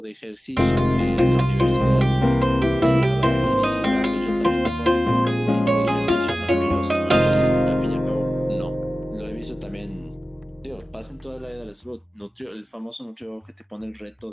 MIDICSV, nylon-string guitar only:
0, 0, Header, 1, 3, 480
1, 0, Start_track
1, 0, Key_signature, -4, "minor"
1, 0, Tempo, 410116
1, 666, Time_signature, 4, 2, 24, 8
1, 16365, End_track
2, 0, Start_track
2, 0, Title_t, "Nylon-string guitar"
2, 0, Program_c, 0, 24
2, 673, Note_on_c, 0, 48, 62
2, 684, Note_on_c, 0, 51, 62
2, 688, Note_on_c, 0, 56, 62
2, 691, Note_on_c, 0, 60, 53
2, 699, Note_on_c, 0, 65, 68
2, 1139, Note_off_c, 0, 51, 0
2, 1140, Note_off_c, 0, 48, 0
2, 1144, Note_off_c, 0, 56, 0
2, 1149, Note_off_c, 0, 60, 0
2, 1153, Note_off_c, 0, 65, 0
2, 1153, Note_on_c, 0, 51, 43
2, 1158, Note_on_c, 0, 56, 44
2, 1167, Note_on_c, 0, 60, 51
2, 1175, Note_on_c, 0, 65, 46
2, 1378, Note_off_c, 0, 65, 0
2, 1379, Note_off_c, 0, 51, 0
2, 1382, Note_off_c, 0, 56, 0
2, 1387, Note_off_c, 0, 60, 0
2, 1392, Note_on_c, 0, 65, 69
2, 1401, Note_on_c, 0, 60, 66
2, 1406, Note_on_c, 0, 56, 58
2, 1417, Note_on_c, 0, 51, 56
2, 1619, Note_off_c, 0, 65, 0
2, 1623, Note_off_c, 0, 60, 0
2, 1624, Note_off_c, 0, 51, 0
2, 1626, Note_off_c, 0, 56, 0
2, 1877, Note_on_c, 0, 65, 66
2, 1878, Note_on_c, 0, 60, 71
2, 1891, Note_on_c, 0, 56, 54
2, 1897, Note_on_c, 0, 51, 51
2, 2093, Note_off_c, 0, 51, 0
2, 2097, Note_off_c, 0, 56, 0
2, 2101, Note_off_c, 0, 60, 0
2, 2101, Note_off_c, 0, 65, 0
2, 2107, Note_on_c, 0, 51, 43
2, 2111, Note_on_c, 0, 56, 49
2, 2127, Note_on_c, 0, 60, 47
2, 2130, Note_on_c, 0, 65, 55
2, 2575, Note_off_c, 0, 51, 0
2, 2577, Note_off_c, 0, 56, 0
2, 2584, Note_on_c, 0, 48, 71
2, 2585, Note_off_c, 0, 60, 0
2, 2586, Note_off_c, 0, 65, 0
2, 2590, Note_on_c, 0, 52, 58
2, 2601, Note_on_c, 0, 58, 72
2, 2603, Note_on_c, 0, 60, 64
2, 2607, Note_on_c, 0, 64, 62
2, 3045, Note_off_c, 0, 52, 0
2, 3053, Note_off_c, 0, 48, 0
2, 3057, Note_off_c, 0, 58, 0
2, 3059, Note_on_c, 0, 52, 48
2, 3062, Note_off_c, 0, 60, 0
2, 3064, Note_off_c, 0, 64, 0
2, 3071, Note_on_c, 0, 58, 46
2, 3078, Note_on_c, 0, 60, 42
2, 3082, Note_on_c, 0, 64, 57
2, 3284, Note_off_c, 0, 60, 0
2, 3284, Note_off_c, 0, 64, 0
2, 3290, Note_off_c, 0, 52, 0
2, 3296, Note_off_c, 0, 58, 0
2, 3298, Note_on_c, 0, 64, 59
2, 3299, Note_on_c, 0, 60, 64
2, 3309, Note_on_c, 0, 58, 62
2, 3320, Note_on_c, 0, 52, 60
2, 3512, Note_off_c, 0, 52, 0
2, 3517, Note_off_c, 0, 60, 0
2, 3519, Note_off_c, 0, 58, 0
2, 3520, Note_off_c, 0, 64, 0
2, 3777, Note_on_c, 0, 64, 68
2, 3789, Note_on_c, 0, 60, 59
2, 3796, Note_on_c, 0, 58, 62
2, 3801, Note_on_c, 0, 52, 51
2, 4008, Note_off_c, 0, 64, 0
2, 4012, Note_off_c, 0, 52, 0
2, 4013, Note_off_c, 0, 60, 0
2, 4017, Note_off_c, 0, 58, 0
2, 4026, Note_on_c, 0, 52, 47
2, 4032, Note_on_c, 0, 58, 46
2, 4039, Note_on_c, 0, 60, 55
2, 4045, Note_on_c, 0, 64, 51
2, 4490, Note_off_c, 0, 52, 0
2, 4491, Note_off_c, 0, 58, 0
2, 4496, Note_on_c, 0, 56, 61
2, 4497, Note_off_c, 0, 60, 0
2, 4500, Note_off_c, 0, 64, 0
2, 4510, Note_on_c, 0, 60, 69
2, 4525, Note_on_c, 0, 65, 78
2, 4964, Note_off_c, 0, 56, 0
2, 4972, Note_off_c, 0, 60, 0
2, 4979, Note_off_c, 0, 65, 0
2, 4990, Note_on_c, 0, 56, 45
2, 5004, Note_on_c, 0, 60, 43
2, 5010, Note_on_c, 0, 65, 53
2, 5191, Note_off_c, 0, 65, 0
2, 5205, Note_on_c, 0, 65, 67
2, 5212, Note_off_c, 0, 56, 0
2, 5215, Note_off_c, 0, 60, 0
2, 5229, Note_on_c, 0, 60, 57
2, 5439, Note_off_c, 0, 65, 0
2, 5444, Note_off_c, 0, 60, 0
2, 5689, Note_on_c, 0, 65, 65
2, 5706, Note_on_c, 0, 60, 59
2, 5918, Note_off_c, 0, 60, 0
2, 5920, Note_off_c, 0, 65, 0
2, 5920, Note_on_c, 0, 56, 52
2, 5932, Note_on_c, 0, 60, 56
2, 5941, Note_on_c, 0, 65, 55
2, 6394, Note_off_c, 0, 56, 0
2, 6395, Note_on_c, 0, 53, 59
2, 6400, Note_off_c, 0, 60, 0
2, 6405, Note_off_c, 0, 65, 0
2, 6408, Note_on_c, 0, 56, 66
2, 6415, Note_on_c, 0, 61, 77
2, 6420, Note_on_c, 0, 65, 68
2, 6851, Note_off_c, 0, 53, 0
2, 6863, Note_off_c, 0, 56, 0
2, 6865, Note_on_c, 0, 53, 49
2, 6869, Note_off_c, 0, 61, 0
2, 6877, Note_on_c, 0, 56, 46
2, 6879, Note_off_c, 0, 65, 0
2, 6883, Note_on_c, 0, 61, 55
2, 6893, Note_on_c, 0, 65, 53
2, 7106, Note_off_c, 0, 53, 0
2, 7107, Note_off_c, 0, 65, 0
2, 7113, Note_off_c, 0, 56, 0
2, 7115, Note_off_c, 0, 61, 0
2, 7121, Note_on_c, 0, 65, 72
2, 7134, Note_on_c, 0, 61, 68
2, 7139, Note_on_c, 0, 56, 57
2, 7343, Note_off_c, 0, 56, 0
2, 7350, Note_off_c, 0, 65, 0
2, 7352, Note_off_c, 0, 61, 0
2, 7592, Note_on_c, 0, 65, 76
2, 7605, Note_on_c, 0, 61, 61
2, 7617, Note_on_c, 0, 56, 53
2, 7818, Note_off_c, 0, 56, 0
2, 7821, Note_on_c, 0, 53, 52
2, 7830, Note_off_c, 0, 65, 0
2, 7831, Note_off_c, 0, 61, 0
2, 7832, Note_on_c, 0, 56, 47
2, 7845, Note_on_c, 0, 61, 55
2, 7849, Note_on_c, 0, 65, 48
2, 8304, Note_off_c, 0, 53, 0
2, 8310, Note_off_c, 0, 56, 0
2, 8311, Note_on_c, 0, 41, 64
2, 8316, Note_off_c, 0, 61, 0
2, 8318, Note_off_c, 0, 65, 0
2, 8322, Note_on_c, 0, 48, 61
2, 8326, Note_on_c, 0, 51, 73
2, 8335, Note_on_c, 0, 56, 64
2, 8337, Note_on_c, 0, 60, 73
2, 8342, Note_on_c, 0, 65, 71
2, 13668, Note_off_c, 0, 41, 0
2, 13679, Note_off_c, 0, 48, 0
2, 13683, Note_off_c, 0, 51, 0
2, 13692, Note_off_c, 0, 56, 0
2, 13694, Note_off_c, 0, 60, 0
2, 13699, Note_off_c, 0, 65, 0
2, 16365, End_track
3, 0, Start_track
3, 0, Title_t, "Muted nylon-string guitar strokes"
3, 1635, Note_on_c, 9, 29, 55
3, 1752, Note_off_c, 9, 29, 0
3, 3522, Note_on_c, 9, 29, 59
3, 3639, Note_off_c, 9, 29, 0
3, 5446, Note_on_c, 9, 29, 60
3, 5563, Note_off_c, 9, 29, 0
3, 7356, Note_on_c, 9, 29, 58
3, 7473, Note_off_c, 9, 29, 0
3, 16365, End_track
0, 0, End_of_file